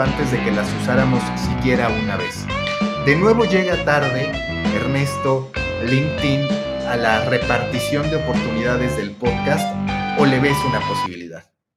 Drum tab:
CC |------------|x-----------|------------|------------|
HH |------------|--x-x-x-x-x-|x-x-x-x-x-x-|x-x-x-x-x-x-|
SD |oo-oo-oo---o|------o-----|------o-----|------o-----|
FT |---------o--|------------|------------|------------|
BD |o-----o---o-|o---o-------|o---o-------|o---o-------|

CC |------------|------------|
HH |x-x-x-x-x-x-|x-x-x-x-x-x-|
SD |------o-----|------o-----|
FT |------------|------------|
BD |o---o-------|o---o-------|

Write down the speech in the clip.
antes de que las usáramos siquiera una vez. De nuevo llega tarde, Ernesto, LinkedIn, a la repartición de oportunidades del podcast o le ves una posibilidad?